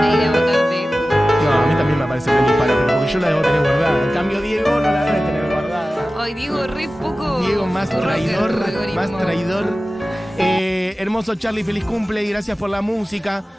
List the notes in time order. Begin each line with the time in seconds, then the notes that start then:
Already playing: E2 G#4
0.13 A4
0.34 E3 B3 E4 B4
0.53 C#5
0.92 B4
1.10 G#1 G#4
1.29 A4
1.50 E3 B3 E4 G#4
2.27 B1 G#4
2.48 A4
2.68 G#3 D4 F#4 B4
2.89 E5
3.26 D5
3.36 C#5
3.44 C#2 B4
3.65 C#5
3.86 G#3 C#4 F4 B4
4.57 C#5
4.65 D2 D5
4.84 F#5
5.07 F#3 A3 F#4 E5
5.50 D5
5.97 C#2 A4
6.49 F#3 A3 F#4
7.00 C#2 F3 G#3 G#4
7.45 F#1 A4
7.91 F#3 A3 F#4 E5
8.12 D5
8.35 F#3 A3 F#4 C#5
8.75 A1 B4
8.96 A4
9.18 F#3 A3 F#4 C#5
9.61 F#3 A3 F#4
10.00 A1 C#5
10.40 E3 A3 A4 G#5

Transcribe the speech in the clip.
Para ir a votar de Futuro. No, a mí también me aparece playlist para, pero porque yo la debo tener guardada. En cambio, Diego no la debe tener guardada. Ay, Diego, re poco. Diego más traidor, más traidor. Eh, hermoso Charlie, feliz cumple y gracias por la música.